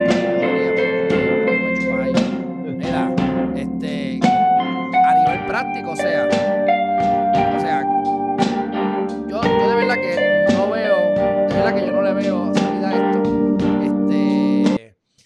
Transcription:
0.00 1.07 F3 medium
0.00 1.07 F#3 medium
0.00 1.07 C4 medium
0.05 1.06 A1 medium
0.05 0.29 C4 soft
0.05 0.28 F4 soft
0.05 0.40 F4 medium
0.05 closed hi-hat medium
0.10 0.29 F#3 soft
0.10 0.42 D5 medium
0.10 snare medium
0.40 0.62 D3 soft
0.40 0.62 F#3 medium
0.40 0.63 C4 soft
0.40 0.63 F4 medium
0.40 0.74 A4 medium
0.40 0.76 C5 medium
0.76 1.09 A4 medium
0.76 1.11 C5 medium
0.76 closed hi-hat soft
1.07 2.11 D2 medium
1.07 1.32 D3 medium
1.07 1.32 F#3 medium
1.07 1.45 G3 medium
1.07 1.45 C#4 medium
1.07 1.44 F#4 soft
1.07 kick medium
1.07 closed hi-hat medium
1.11 1.32 C4 medium
1.11 1.32 F4 medium
1.11 1.44 A4 soft
1.11 1.46 C5 medium
1.41 5.22 F3 medium
1.41 5.22 F#3 medium
1.41 5.21 C4 medium
1.48 2.14 C5 medium
1.80 closed hi-hat medium
2.14 3.15 D3 medium
2.14 2.36 F#3 soft
2.14 2.37 C4 soft
2.14 2.36 F4 soft
2.14 snare medium
2.14 closed hi-hat medium
2.83 3.06 F#3 soft
2.83 3.06 C4 soft
2.83 3.05 F4 soft
2.83 kick medium
2.83 snare soft
2.83 closed hi-hat medium
3.17 4.18 D2 medium
3.17 3.40 D3 medium
3.17 3.40 F#3 medium
3.17 3.40 C4 medium
3.17 3.40 F4 medium
3.17 kick medium
3.17 closed hi-hat medium
3.88 closed hi-hat medium
4.21 5.23 A1 medium
4.21 4.44 F#3 soft
4.21 4.44 C4 soft
4.21 4.43 F4 medium
4.21 4.58 F#5 medium
4.21 snare medium
4.21 closed hi-hat medium
4.57 4.78 D3 soft
4.57 4.78 F#3 medium
4.57 4.79 C4 soft
4.57 4.79 F4 medium
4.57 4.93 C6 medium
4.92 5.27 F#5 medium
4.92 closed hi-hat soft
5.23 6.27 G1 medium
5.23 5.47 G3 medium
5.23 9.38 A#3 medium
5.23 5.47 A#3 medium
5.23 9.38 D4 medium
5.23 5.48 D4 medium
5.23 9.38 G4 medium
5.23 5.48 G4 medium
5.23 kick medium
5.23 closed hi-hat medium
5.29 5.96 G5 medium
5.96 6.65 D5 medium
5.96 closed hi-hat medium
6.29 7.31 G2 medium
6.29 6.52 A#3 soft
6.29 6.51 D4 soft
6.29 6.51 G4 soft
6.29 snare medium
6.29 closed hi-hat medium
6.68 7.35 F5 medium
6.98 7.21 A#3 soft
6.98 7.21 D4 soft
6.98 7.20 G4 soft
6.98 kick medium
6.98 closed hi-hat medium
7.02 snare soft
7.34 8.35 G1 medium
7.34 7.55 G3 medium
7.34 7.56 A#3 medium
7.34 7.56 D4 medium
7.34 7.56 G4 medium
7.34 kick loud
7.34 closed hi-hat medium
7.38 8.72 G5 medium
8.05 closed hi-hat medium
8.38 9.39 D2 medium
8.38 8.60 A#3 soft
8.38 8.60 D4 soft
8.38 8.60 G4 soft
8.38 snare medium
8.38 closed hi-hat medium
8.73 8.94 G3 medium
8.73 8.95 A#3 medium
8.73 8.95 D4 medium
8.73 8.95 G4 medium
9.09 closed hi-hat medium
9.42 10.43 G1 medium
9.42 9.64 G3 medium
9.42 13.56 G3 medium
9.42 9.64 A#3 medium
9.42 13.56 A#3 medium
9.42 13.55 D4 medium
9.42 9.64 D4 medium
9.42 9.64 G4 medium
9.42 9.78 A#4 medium
9.42 kick medium
9.42 closed hi-hat medium
9.82 10.14 C5 medium
10.12 closed hi-hat medium
10.17 10.83 D5 medium
10.46 11.48 G2 medium
10.46 10.69 A#3 soft
10.46 10.69 D4 soft
10.46 10.68 G4 soft
10.46 snare medium
10.46 closed hi-hat medium
10.84 12.88 D5 medium
11.16 11.39 A#3 soft
11.16 11.39 D4 soft
11.16 11.38 G4 soft
11.16 kick medium
11.16 closed hi-hat soft
11.50 12.51 G1 medium
11.50 11.72 G3 medium
11.50 11.72 A#3 medium
11.50 11.73 D4 medium
11.50 11.73 G4 medium
11.50 kick medium
11.50 closed hi-hat medium
11.82 11.86 C#5 medium
11.87 12.88 D5 medium
12.21 snare soft
12.21 closed hi-hat medium
12.55 13.56 D2 medium
12.55 12.77 A#3 soft
12.55 12.77 D4 soft
12.55 12.77 G4 soft
12.55 snare medium
12.55 closed hi-hat medium
12.91 13.12 G3 soft
12.91 13.12 A#3 medium
12.91 13.13 D4 medium
12.91 13.13 G4 medium
12.91 13.42 A#4 medium
13.24 kick medium
13.24 closed hi-hat soft
13.59 14.60 G1 medium
13.59 13.81 G2 medium
13.59 14.77 G3 soft
13.59 13.81 G3 medium
13.59 13.82 A#3 medium
13.59 14.77 A#3 soft
13.59 14.77 D4 soft
13.59 13.82 D4 medium
13.59 kick medium
13.59 closed hi-hat medium
14.29 closed hi-hat soft
14.64 14.77 G2 medium
14.64 14.77 G3 soft
14.64 14.77 A#3 soft
14.64 14.77 D4 soft
14.64 14.69 B4 medium
14.64 snare medium
14.64 closed hi-hat medium
14.70 14.77 C5 medium

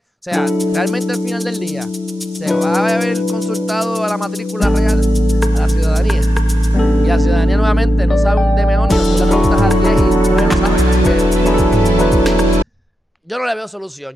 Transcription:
0.31 2.43 F#3 medium
0.31 2.44 D4 medium
0.31 2.44 E4 medium
0.31 shaker medium
0.36 2.45 A4 medium
0.47 shaker medium
0.60 shaker medium
0.74 shaker medium
0.87 shaker medium
1.01 shaker soft
1.14 shaker medium
1.28 shaker soft
1.41 shaker medium
1.54 shaker medium
1.67 shaker medium
1.81 shaker medium
1.94 shaker medium
2.08 shaker soft
2.21 shaker medium
2.35 shaker medium
2.46 4.57 F#3 medium
2.46 4.58 D4 medium
2.46 4.59 E4 medium
2.46 shaker medium
2.51 4.59 B4 medium
2.61 shaker medium
2.74 shaker medium
2.89 shaker medium
3.01 shaker medium
3.15 shaker soft
3.28 shaker medium
3.42 shaker soft
3.55 shaker medium
3.68 shaker medium
3.82 shaker medium
3.95 shaker soft
4.08 shaker medium
4.22 shaker soft
4.35 shaker medium
4.49 shaker soft
4.60 8.87 A1 medium
4.60 6.71 G3 medium
4.60 6.72 B3 medium
4.60 6.73 D4 medium
4.60 shaker medium
4.65 6.74 A4 medium
4.76 shaker medium
4.89 shaker medium
5.03 shaker medium
5.15 shaker medium
5.29 shaker soft
5.42 cross-stick medium
5.42 shaker medium
5.56 shaker soft
5.69 shaker medium
5.83 shaker medium
5.96 shaker medium
6.10 cross-stick medium
6.10 shaker medium
6.22 shaker medium
6.37 cross-stick medium
6.37 shaker soft
6.49 shaker medium
6.63 shaker medium
6.74 8.86 G3 medium
6.74 8.86 B3 medium
6.74 6.84 C#4 medium
6.79 8.88 A4 medium
6.84 8.89 D4 medium
8.10 8.35 D5 medium
8.37 8.87 G5 medium
8.89 10.47 E1 loud
8.89 12.63 E3 medium
8.89 9.22 F#3 medium
8.89 12.63 B3 medium
8.89 12.63 D4 medium
8.89 9.23 D4 medium
8.89 9.23 E4 medium
8.89 11.03 F#4 medium
8.89 12.63 A4 medium
8.89 9.24 A4 medium
8.89 kick loud
8.89 crash medium
8.89 shaker medium
9.04 shaker medium
9.17 shaker medium
9.30 9.73 F#3 medium
9.30 9.74 D4 medium
9.30 9.74 E4 medium
9.30 9.75 F#4 medium
9.30 shaker medium
9.44 kick medium
9.44 shaker medium
9.58 mid tom medium
9.58 shaker medium
9.71 cross-stick medium
9.71 shaker medium
9.84 10.70 F#3 medium
9.84 10.70 D4 medium
9.84 10.71 E4 medium
9.84 10.71 A4 medium
9.84 shaker soft
9.98 kick loud
9.98 shaker medium
10.11 shaker medium
10.25 shaker medium
10.38 cross-stick medium
10.38 shaker medium
10.51 10.76 E1 medium
10.51 kick medium
10.51 clap medium
10.51 shaker medium
10.65 cross-stick medium
10.65 shaker soft
10.78 11.02 B1 loud
10.78 shaker medium
10.92 shaker medium
11.04 12.62 E1 loud
11.04 11.37 F#3 medium
11.04 11.37 D4 medium
11.04 12.63 E4 medium
11.04 11.38 E4 medium
11.04 11.38 B4 medium
11.04 kick loud
11.04 shaker medium
11.19 shaker medium
11.32 shaker medium
11.45 11.88 F#3 medium
11.45 11.88 D4 medium
11.45 11.89 E4 medium
11.45 11.53 G#4 medium
11.45 shaker medium
11.54 11.92 A4 medium
11.58 kick medium
11.58 shaker medium
11.73 mid tom medium
11.73 shaker medium
11.86 shaker medium
11.98 12.63 F#3 medium
11.98 12.63 D4 medium
11.98 12.63 E4 medium
11.98 12.63 B4 medium
11.98 shaker soft
12.12 kick loud
12.12 shaker medium
12.26 cross-stick loud
12.26 snare medium
12.26 shaker medium
12.39 cross-stick medium
12.39 shaker medium
12.53 shaker medium

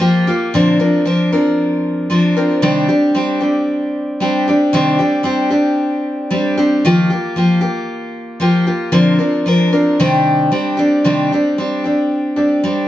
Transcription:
0.00 0.26 F3 medium
0.00 0.26 A#3 medium
0.00 0.26 F4 medium
0.00 0.26 G4 medium
0.27 0.54 A#3 soft
0.27 0.53 F4 medium
0.27 0.53 G4 medium
0.54 0.80 A#2 medium
0.54 0.80 D3 medium
0.54 0.80 F3 medium
0.54 0.79 C4 medium
0.54 0.79 D4 medium
0.54 0.78 A#4 medium
0.80 1.04 F3 medium
0.80 1.05 C4 soft
0.80 1.06 D4 medium
0.80 1.06 A#4 medium
1.05 1.32 F3 medium
1.05 1.32 C4 medium
1.05 1.31 D4 medium
1.05 1.31 A#4 medium
1.32 2.09 F3 soft
1.32 2.10 C4 soft
1.32 2.11 D4 medium
1.32 2.11 A#4 medium
2.10 2.37 F3 medium
2.10 2.36 C4 medium
2.10 2.36 D4 medium
2.10 2.35 A#4 medium
2.37 2.62 F3 soft
2.37 2.62 C4 medium
2.37 2.62 D4 medium
2.37 2.63 A#4 medium
2.62 2.89 C3 medium
2.62 2.89 D#3 medium
2.62 2.89 G3 medium
2.62 2.88 C4 medium
2.62 2.88 D4 medium
2.62 2.87 G4 medium
2.88 3.13 G3 soft
2.88 3.14 C4 soft
2.88 3.15 D4 medium
2.88 3.15 G4 medium
3.15 3.42 G3 medium
3.15 3.41 C4 medium
3.15 3.41 D4 medium
3.15 3.39 G4 medium
3.41 4.20 G3 soft
3.41 4.21 C4 soft
3.41 4.20 D4 soft
3.41 4.22 G4 medium
4.20 4.47 G3 medium
4.20 4.48 C4 medium
4.20 4.48 D4 medium
4.20 4.46 G4 medium
4.48 4.73 G3 soft
4.48 4.73 C4 medium
4.48 4.73 D4 medium
4.48 4.73 G4 medium
4.73 5.00 C3 medium
4.73 5.00 D#3 medium
4.73 4.99 G3 medium
4.73 4.99 C4 medium
4.73 4.99 D4 loud
4.73 4.98 G4 medium
4.99 5.22 G3 medium
4.99 5.23 C4 medium
4.99 5.24 D4 medium
4.99 5.24 G4 medium
5.23 5.51 G3 medium
5.23 5.51 C4 medium
5.23 5.50 D4 medium
5.23 5.49 G4 medium
5.50 6.29 G3 soft
5.50 6.30 C4 medium
5.50 6.31 D4 medium
5.50 6.30 G4 medium
6.31 6.57 G3 medium
6.31 6.58 C4 medium
6.31 6.56 D4 medium
6.31 6.56 G4 medium
6.57 6.85 G3 soft
6.57 6.84 C4 medium
6.57 6.84 D4 medium
6.57 6.84 G4 medium
6.85 7.10 D#3 medium
6.85 7.11 F3 medium
6.85 7.11 A#3 medium
6.85 7.11 F4 loud
6.85 7.09 G4 medium
7.10 7.36 A#3 medium
7.10 7.36 F4 medium
7.10 7.36 G4 medium
7.36 7.62 F3 medium
7.36 7.62 A#3 medium
7.36 7.61 F4 medium
7.36 7.60 G4 medium
7.61 8.40 A#3 soft
7.61 8.40 F4 medium
7.61 8.40 G4 medium
8.40 8.67 F3 medium
8.40 8.66 A#3 medium
8.40 8.66 F4 medium
8.40 8.65 G4 medium
8.67 8.92 A#3 soft
8.67 8.93 F4 medium
8.67 8.92 G4 medium
8.92 9.19 A#2 medium
8.92 9.19 D3 medium
8.92 9.19 F3 medium
8.92 9.19 C4 medium
8.92 9.18 D4 medium
8.92 9.18 A#4 loud
9.19 9.45 F3 soft
9.19 9.46 C4 medium
9.19 9.46 D4 medium
9.19 9.46 A#4 medium
9.46 9.72 F3 medium
9.46 9.73 C4 medium
9.46 9.72 D4 medium
9.46 9.71 A#4 medium
9.72 10.00 F3 medium
9.72 9.99 C4 soft
9.72 9.99 D4 medium
9.72 9.99 A#4 medium
9.99 10.52 C3 medium
9.99 10.52 D#3 medium
9.99 10.50 G3 medium
9.99 10.51 C4 loud
9.99 10.51 D4 medium
9.99 10.51 G4 loud
10.52 10.78 G3 medium
10.52 10.78 C4 medium
10.52 10.77 D4 medium
10.52 10.76 G4 medium
10.77 11.04 G3 medium
10.77 11.04 C4 medium
10.77 11.04 D4 medium
10.77 11.04 G4 medium
11.04 11.31 C3 medium
11.04 11.31 D#3 medium
11.04 11.31 G3 medium
11.04 11.31 C4 medium
11.04 11.31 D4 medium
11.04 11.31 G4 medium
11.32 11.57 G3 soft
11.32 11.57 C4 soft
11.32 11.58 D4 soft
11.32 11.58 G4 soft
11.58 11.84 G3 medium
11.58 11.84 C4 medium
11.58 11.84 D4 medium
11.58 11.83 G4 medium
11.84 12.38 G3 soft
11.84 12.36 C4 soft
11.84 12.35 D4 soft
11.84 12.36 G4 soft
12.36 12.62 G3 soft
12.36 12.63 C4 soft
12.36 12.63 D4 medium
12.36 12.63 G4 soft
12.64 12.88 G3 medium
12.64 12.88 C4 medium
12.64 12.88 D4 medium
12.64 12.88 G4 medium

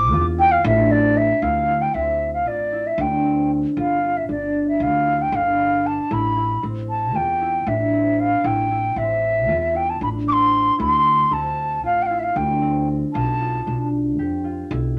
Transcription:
0.00 0.12 A1 medium
0.00 0.90 C4 medium
0.00 0.63 D4 medium
0.00 0.19 E4 medium
0.00 0.26 D6 medium
0.12 0.56 E2 loud
0.12 0.44 F4 medium
0.38 1.42 E4 medium
0.38 0.53 G5 loud
0.52 0.64 F5 medium
0.64 1.30 A1 loud
0.64 2.98 D4 medium
0.64 0.93 E5 medium
0.90 1.94 C4 medium
0.90 1.19 D5 medium
1.17 1.44 E5 medium
1.42 1.86 D2 medium
1.42 1.68 E4 medium
1.42 1.83 F5 medium
1.68 2.52 E4 medium
1.82 1.96 G5 medium
1.94 2.46 D2 medium
1.94 3.24 C4 medium
1.94 2.33 E5 medium
2.34 2.49 F5 medium
2.46 2.90 A1 medium
2.46 2.78 F4 medium
2.46 2.88 D5 medium
2.72 3.83 E4 medium
2.87 3.02 E5 medium
2.98 3.63 D2 medium
2.98 4.28 D4 medium
2.98 3.52 G5 medium
3.25 5.65 C4 medium
3.77 4.20 G1 medium
3.77 4.02 F4 medium
3.77 4.19 F5 medium
4.03 4.80 F4 medium
4.17 4.29 E5 medium
4.29 4.82 G1 medium
4.29 5.32 D4 medium
4.29 4.66 D5 medium
4.68 4.84 E5 medium
4.80 5.24 D2 medium
4.80 5.12 F4 medium
4.80 5.23 F5 medium
5.06 6.10 E4 medium
5.22 5.37 G5 medium
5.32 5.98 G1 medium
5.32 7.67 D4 medium
5.32 5.88 F5 medium
5.59 6.68 B3 medium
5.86 6.15 A5 medium
6.11 6.54 A1 medium
6.11 6.36 E4 medium
6.11 6.64 B5 medium
6.36 7.21 E4 medium
6.62 7.15 A1 medium
6.62 7.92 C4 medium
6.90 7.17 A5 medium
7.15 7.59 E2 medium
7.15 7.47 F4 medium
7.15 7.70 G5 medium
7.41 8.44 E4 medium
7.66 8.32 A1 medium
7.66 10.01 D4 medium
7.66 8.21 E5 medium
7.93 8.96 C4 medium
8.20 8.48 F5 medium
8.44 8.88 A1 medium
8.44 8.70 E4 medium
8.44 8.99 G5 medium
8.71 9.54 E4 medium
8.96 9.49 A1 medium
8.96 10.26 C4 medium
8.96 9.78 E5 medium
9.48 9.93 E2 medium
9.48 9.80 F4 medium
9.74 10.78 E4 medium
9.74 9.91 G5 medium
9.90 10.02 A5 medium
10.01 10.67 A1 medium
10.01 12.35 D4 medium
10.01 10.09 B5 medium
10.27 11.31 C4 medium
10.27 10.34 D6 medium
10.33 10.76 C6 loud
10.78 11.23 D2 medium
10.78 11.05 E4 medium
10.78 11.35 C6 medium
11.05 11.90 E4 medium
11.31 11.84 D2 medium
11.31 12.61 C4 medium
11.31 11.85 A5 medium
11.84 12.28 A1 medium
11.84 12.16 F4 medium
11.84 12.03 F5 medium
12.02 12.20 F5 medium
12.02 12.07 G5 medium
12.10 13.20 E4 medium
12.19 12.24 E5 medium
12.19 12.38 F5 medium
12.36 13.02 D2 medium
12.36 13.66 D4 medium
12.36 12.89 G5 medium
12.62 14.99 C4 medium
13.14 13.58 B1 medium
13.14 13.40 F4 medium
13.14 13.88 A5 medium
13.40 14.44 F4 medium
13.67 14.19 B1 medium
13.67 14.96 D4 medium
14.19 14.62 F2 medium
14.19 14.99 G4 medium
14.44 14.77 F4 medium
14.71 14.99 B1 medium
14.71 14.99 E4 medium

